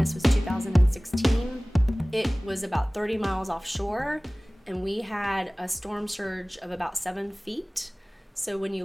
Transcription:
0, 0, Header, 1, 2, 480
1, 0, Start_track
1, 0, Tempo, 500000
1, 1676, Time_signature, 4, 2, 24, 8
1, 8460, End_track
2, 0, Start_track
2, 0, Title_t, "Drums"
2, 0, Note_on_c, 9, 64, 88
2, 94, Note_off_c, 9, 64, 0
2, 236, Note_on_c, 9, 38, 107
2, 243, Note_on_c, 9, 36, 96
2, 332, Note_off_c, 9, 38, 0
2, 339, Note_off_c, 9, 36, 0
2, 480, Note_on_c, 9, 63, 69
2, 576, Note_off_c, 9, 63, 0
2, 723, Note_on_c, 9, 36, 106
2, 819, Note_off_c, 9, 36, 0
2, 1089, Note_on_c, 9, 63, 85
2, 1185, Note_off_c, 9, 63, 0
2, 1196, Note_on_c, 9, 38, 109
2, 1203, Note_on_c, 9, 36, 89
2, 1292, Note_off_c, 9, 38, 0
2, 1299, Note_off_c, 9, 36, 0
2, 1683, Note_on_c, 9, 36, 104
2, 1779, Note_off_c, 9, 36, 0
2, 1809, Note_on_c, 9, 63, 84
2, 1905, Note_off_c, 9, 63, 0
2, 1918, Note_on_c, 9, 64, 78
2, 2014, Note_off_c, 9, 64, 0
2, 2156, Note_on_c, 9, 38, 102
2, 2163, Note_on_c, 9, 36, 92
2, 2252, Note_off_c, 9, 38, 0
2, 2259, Note_off_c, 9, 36, 0
2, 2397, Note_on_c, 9, 63, 59
2, 2493, Note_off_c, 9, 63, 0
2, 2642, Note_on_c, 9, 36, 101
2, 2738, Note_off_c, 9, 36, 0
2, 3003, Note_on_c, 9, 63, 83
2, 3099, Note_off_c, 9, 63, 0
2, 3113, Note_on_c, 9, 38, 102
2, 3121, Note_on_c, 9, 36, 93
2, 3209, Note_off_c, 9, 38, 0
2, 3217, Note_off_c, 9, 36, 0
2, 3601, Note_on_c, 9, 36, 104
2, 3697, Note_off_c, 9, 36, 0
2, 3726, Note_on_c, 9, 63, 75
2, 3822, Note_off_c, 9, 63, 0
2, 3837, Note_on_c, 9, 64, 87
2, 3933, Note_off_c, 9, 64, 0
2, 4074, Note_on_c, 9, 38, 106
2, 4080, Note_on_c, 9, 36, 91
2, 4170, Note_off_c, 9, 38, 0
2, 4176, Note_off_c, 9, 36, 0
2, 4309, Note_on_c, 9, 63, 60
2, 4405, Note_off_c, 9, 63, 0
2, 4559, Note_on_c, 9, 36, 98
2, 4655, Note_off_c, 9, 36, 0
2, 4920, Note_on_c, 9, 63, 75
2, 5016, Note_off_c, 9, 63, 0
2, 5032, Note_on_c, 9, 38, 102
2, 5039, Note_on_c, 9, 36, 87
2, 5128, Note_off_c, 9, 38, 0
2, 5135, Note_off_c, 9, 36, 0
2, 5519, Note_on_c, 9, 36, 104
2, 5615, Note_off_c, 9, 36, 0
2, 5641, Note_on_c, 9, 63, 69
2, 5737, Note_off_c, 9, 63, 0
2, 5756, Note_on_c, 9, 64, 85
2, 5852, Note_off_c, 9, 64, 0
2, 5993, Note_on_c, 9, 38, 106
2, 5999, Note_on_c, 9, 36, 90
2, 6089, Note_off_c, 9, 38, 0
2, 6095, Note_off_c, 9, 36, 0
2, 6233, Note_on_c, 9, 38, 57
2, 6241, Note_on_c, 9, 63, 61
2, 6329, Note_off_c, 9, 38, 0
2, 6337, Note_off_c, 9, 63, 0
2, 6479, Note_on_c, 9, 36, 105
2, 6575, Note_off_c, 9, 36, 0
2, 6712, Note_on_c, 9, 64, 68
2, 6808, Note_off_c, 9, 64, 0
2, 6840, Note_on_c, 9, 63, 78
2, 6936, Note_off_c, 9, 63, 0
2, 6952, Note_on_c, 9, 38, 107
2, 6959, Note_on_c, 9, 36, 88
2, 7048, Note_off_c, 9, 38, 0
2, 7055, Note_off_c, 9, 36, 0
2, 8460, End_track
0, 0, End_of_file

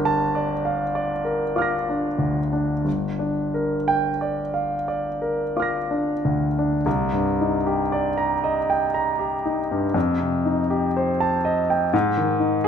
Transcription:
0, 0, Header, 1, 2, 480
1, 0, Start_track
1, 0, Tempo, 1197605
1, 619, Tempo, 1310044
1, 1099, Time_signature, 3, 2, 24, 8
1, 1099, Tempo, 1354402
1, 2059, Tempo, 1295896
1, 2539, Tempo, 1043478
1, 3499, Tempo, 1006711
1, 4459, Tempo, 969305
1, 5306, End_track
2, 0, Start_track
2, 0, Title_t, "Grand piano"
2, 0, Program_c, 0, 0
2, 0, Control_c, 0, 64, 127
2, 0, Note_on_c, 0, 31, 67
2, 0, Note_on_c, 0, 62, 49
2, 0, Note_on_c, 0, 70, 51
2, 21, Note_on_c, 0, 81, 71
2, 88, Note_off_c, 0, 70, 0
2, 141, Note_on_c, 0, 74, 52
2, 204, Note_off_c, 0, 81, 0
2, 261, Note_on_c, 0, 77, 50
2, 326, Note_off_c, 0, 74, 0
2, 381, Note_on_c, 0, 74, 52
2, 450, Note_off_c, 0, 77, 0
2, 500, Note_on_c, 0, 70, 46
2, 574, Note_off_c, 0, 74, 0
2, 625, Note_on_c, 0, 65, 49
2, 625, Note_on_c, 0, 86, 41
2, 633, Note_on_c, 0, 89, 42
2, 646, Note_on_c, 0, 94, 36
2, 691, Note_off_c, 0, 70, 0
2, 746, Note_off_c, 0, 62, 0
2, 746, Note_on_c, 0, 62, 43
2, 809, Note_off_c, 0, 65, 0
2, 854, Note_on_c, 0, 38, 44
2, 931, Note_off_c, 0, 62, 0
2, 979, Note_on_c, 0, 62, 45
2, 1049, Note_off_c, 0, 38, 0
2, 1086, Note_off_c, 0, 31, 0
2, 1087, Note_off_c, 0, 86, 0
2, 1091, Note_off_c, 0, 89, 0
2, 1097, Note_on_c, 0, 31, 51
2, 1098, Note_off_c, 0, 94, 0
2, 1102, Note_off_c, 0, 62, 0
2, 1107, Control_c, 0, 64, 0
2, 1173, Control_c, 0, 64, 127
2, 1218, Note_on_c, 0, 62, 42
2, 1343, Note_on_c, 0, 70, 45
2, 1414, Note_off_c, 0, 62, 0
2, 1462, Note_on_c, 0, 79, 67
2, 1534, Note_off_c, 0, 70, 0
2, 1580, Note_on_c, 0, 74, 46
2, 1651, Note_off_c, 0, 79, 0
2, 1696, Note_on_c, 0, 77, 46
2, 1770, Note_off_c, 0, 74, 0
2, 1817, Note_on_c, 0, 74, 47
2, 1888, Note_off_c, 0, 77, 0
2, 1936, Note_on_c, 0, 70, 44
2, 2010, Note_off_c, 0, 74, 0
2, 2060, Note_on_c, 0, 65, 46
2, 2060, Note_on_c, 0, 86, 36
2, 2071, Note_on_c, 0, 89, 36
2, 2081, Note_on_c, 0, 94, 38
2, 2134, Note_off_c, 0, 70, 0
2, 2187, Note_on_c, 0, 62, 42
2, 2263, Note_off_c, 0, 65, 0
2, 2314, Note_on_c, 0, 38, 43
2, 2388, Note_off_c, 0, 62, 0
2, 2438, Note_on_c, 0, 62, 45
2, 2498, Note_off_c, 0, 38, 0
2, 2522, Note_off_c, 0, 31, 0
2, 2524, Note_off_c, 0, 86, 0
2, 2530, Note_off_c, 0, 89, 0
2, 2535, Note_off_c, 0, 94, 0
2, 2539, Note_on_c, 0, 36, 64
2, 2541, Note_off_c, 0, 62, 0
2, 2545, Control_c, 0, 64, 0
2, 2635, Control_c, 0, 64, 127
2, 2662, Note_on_c, 0, 43, 44
2, 2791, Note_on_c, 0, 63, 45
2, 2854, Note_off_c, 0, 43, 0
2, 2910, Note_on_c, 0, 67, 52
2, 2978, Note_off_c, 0, 63, 0
2, 3028, Note_on_c, 0, 74, 54
2, 3097, Note_off_c, 0, 67, 0
2, 3144, Note_on_c, 0, 82, 58
2, 3216, Note_off_c, 0, 74, 0
2, 3266, Note_on_c, 0, 75, 58
2, 3334, Note_off_c, 0, 82, 0
2, 3384, Note_on_c, 0, 79, 54
2, 3454, Note_off_c, 0, 75, 0
2, 3498, Note_on_c, 0, 82, 55
2, 3573, Note_off_c, 0, 79, 0
2, 3615, Note_on_c, 0, 67, 52
2, 3690, Note_off_c, 0, 82, 0
2, 3741, Note_on_c, 0, 63, 47
2, 3808, Note_off_c, 0, 67, 0
2, 3865, Note_on_c, 0, 43, 47
2, 3931, Note_off_c, 0, 63, 0
2, 3959, Note_off_c, 0, 36, 0
2, 3975, Note_on_c, 0, 41, 61
2, 3982, Note_off_c, 0, 43, 0
2, 3985, Control_c, 0, 64, 0
2, 4062, Control_c, 0, 64, 127
2, 4096, Note_on_c, 0, 48, 46
2, 4218, Note_on_c, 0, 63, 48
2, 4290, Note_off_c, 0, 48, 0
2, 4337, Note_on_c, 0, 67, 54
2, 4410, Note_off_c, 0, 63, 0
2, 4462, Note_on_c, 0, 72, 54
2, 4530, Note_off_c, 0, 67, 0
2, 4580, Note_on_c, 0, 81, 66
2, 4654, Note_off_c, 0, 72, 0
2, 4701, Note_on_c, 0, 75, 55
2, 4773, Note_off_c, 0, 81, 0
2, 4826, Note_on_c, 0, 79, 53
2, 4893, Note_off_c, 0, 75, 0
2, 4920, Note_off_c, 0, 41, 0
2, 4941, Note_on_c, 0, 44, 69
2, 4944, Note_off_c, 0, 79, 0
2, 4949, Control_c, 0, 64, 0
2, 5022, Control_c, 0, 64, 127
2, 5060, Note_on_c, 0, 51, 47
2, 5171, Note_on_c, 0, 63, 50
2, 5251, Note_off_c, 0, 51, 0
2, 5306, Note_off_c, 0, 44, 0
2, 5306, Note_off_c, 0, 63, 0
2, 5306, End_track
0, 0, End_of_file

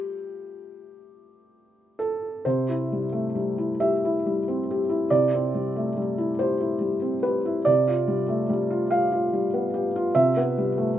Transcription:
0, 0, Header, 1, 2, 480
1, 0, Start_track
1, 0, Key_signature, 0, "major"
1, 0, Tempo, 928793
1, 1262, Tempo, 886263
1, 1263, Time_signature, 6, 3, 24, 8
1, 2702, Tempo, 854701
1, 4142, Tempo, 826446
1, 6072, End_track
2, 0, Start_track
2, 0, Title_t, "Felt piano"
2, 0, Program_c, 0, 0
2, 0, Control_c, 0, 64, 127
2, 0, Note_on_c, 0, 55, 36
2, 0, Note_on_c, 0, 57, 35
2, 0, Note_on_c, 0, 67, 55
2, 1020, Note_off_c, 0, 67, 0
2, 1028, Note_on_c, 0, 69, 59
2, 1245, Note_off_c, 0, 55, 0
2, 1245, Note_off_c, 0, 57, 0
2, 1266, Note_off_c, 0, 69, 0
2, 1266, Note_on_c, 0, 72, 60
2, 1271, Note_on_c, 0, 48, 48
2, 1274, Control_c, 0, 64, 0
2, 1377, Control_c, 0, 64, 127
2, 1396, Note_on_c, 0, 64, 37
2, 1523, Note_on_c, 0, 55, 37
2, 1585, Note_off_c, 0, 64, 0
2, 1632, Note_on_c, 0, 57, 33
2, 1708, Note_off_c, 0, 55, 0
2, 1750, Note_off_c, 0, 57, 0
2, 1755, Note_on_c, 0, 55, 34
2, 1879, Note_on_c, 0, 64, 35
2, 1944, Note_off_c, 0, 55, 0
2, 1991, Note_off_c, 0, 72, 0
2, 1998, Note_on_c, 0, 76, 59
2, 1999, Note_on_c, 0, 67, 40
2, 2067, Note_off_c, 0, 64, 0
2, 2132, Note_on_c, 0, 64, 37
2, 2187, Note_off_c, 0, 67, 0
2, 2248, Note_on_c, 0, 55, 35
2, 2313, Note_off_c, 0, 64, 0
2, 2365, Note_on_c, 0, 60, 33
2, 2430, Note_off_c, 0, 55, 0
2, 2488, Note_on_c, 0, 67, 42
2, 2547, Note_off_c, 0, 60, 0
2, 2590, Note_on_c, 0, 64, 35
2, 2666, Note_off_c, 0, 67, 0
2, 2685, Note_off_c, 0, 48, 0
2, 2704, Note_on_c, 0, 74, 73
2, 2705, Note_on_c, 0, 48, 49
2, 2707, Note_off_c, 0, 76, 0
2, 2711, Control_c, 0, 64, 0
2, 2777, Note_off_c, 0, 64, 0
2, 2792, Control_c, 0, 64, 127
2, 2836, Note_on_c, 0, 60, 40
2, 2953, Note_on_c, 0, 55, 34
2, 3023, Note_off_c, 0, 60, 0
2, 3073, Note_on_c, 0, 57, 35
2, 3142, Note_off_c, 0, 55, 0
2, 3188, Note_on_c, 0, 55, 39
2, 3190, Note_off_c, 0, 57, 0
2, 3309, Note_on_c, 0, 64, 38
2, 3381, Note_off_c, 0, 55, 0
2, 3426, Note_on_c, 0, 72, 60
2, 3429, Note_off_c, 0, 74, 0
2, 3431, Note_on_c, 0, 67, 42
2, 3502, Note_off_c, 0, 64, 0
2, 3546, Note_on_c, 0, 64, 38
2, 3623, Note_off_c, 0, 67, 0
2, 3660, Note_on_c, 0, 55, 35
2, 3741, Note_off_c, 0, 64, 0
2, 3778, Note_on_c, 0, 60, 34
2, 3856, Note_off_c, 0, 55, 0
2, 3897, Note_on_c, 0, 71, 59
2, 3899, Note_on_c, 0, 67, 41
2, 3907, Note_off_c, 0, 72, 0
2, 3973, Note_off_c, 0, 60, 0
2, 4024, Note_on_c, 0, 64, 40
2, 4092, Note_off_c, 0, 67, 0
2, 4122, Note_off_c, 0, 48, 0
2, 4133, Note_on_c, 0, 74, 78
2, 4137, Note_off_c, 0, 71, 0
2, 4141, Note_on_c, 0, 48, 52
2, 4142, Note_off_c, 0, 64, 0
2, 4154, Control_c, 0, 64, 0
2, 4252, Control_c, 0, 64, 127
2, 4265, Note_on_c, 0, 65, 44
2, 4382, Note_on_c, 0, 55, 41
2, 4459, Note_off_c, 0, 65, 0
2, 4503, Note_on_c, 0, 57, 38
2, 4578, Note_off_c, 0, 55, 0
2, 4624, Note_on_c, 0, 55, 42
2, 4626, Note_off_c, 0, 57, 0
2, 4746, Note_on_c, 0, 65, 43
2, 4819, Note_off_c, 0, 55, 0
2, 4862, Note_on_c, 0, 77, 69
2, 4864, Note_off_c, 0, 74, 0
2, 4867, Note_on_c, 0, 67, 43
2, 4939, Note_off_c, 0, 65, 0
2, 4986, Note_on_c, 0, 65, 39
2, 5060, Note_off_c, 0, 67, 0
2, 5110, Note_on_c, 0, 55, 39
2, 5178, Note_off_c, 0, 65, 0
2, 5229, Note_on_c, 0, 59, 37
2, 5300, Note_off_c, 0, 55, 0
2, 5346, Note_on_c, 0, 67, 39
2, 5420, Note_off_c, 0, 59, 0
2, 5474, Note_on_c, 0, 65, 48
2, 5538, Note_off_c, 0, 67, 0
2, 5562, Note_off_c, 0, 48, 0
2, 5583, Note_off_c, 0, 77, 0
2, 5584, Note_on_c, 0, 76, 76
2, 5585, Note_on_c, 0, 48, 53
2, 5595, Control_c, 0, 64, 0
2, 5662, Note_off_c, 0, 65, 0
2, 5685, Control_c, 0, 64, 127
2, 5713, Note_on_c, 0, 59, 41
2, 5836, Note_on_c, 0, 55, 40
2, 5900, Note_off_c, 0, 59, 0
2, 5949, Note_on_c, 0, 57, 38
2, 6020, Note_off_c, 0, 55, 0
2, 6065, Note_off_c, 0, 57, 0
2, 6072, Note_off_c, 0, 48, 0
2, 6072, Note_off_c, 0, 76, 0
2, 6072, End_track
0, 0, End_of_file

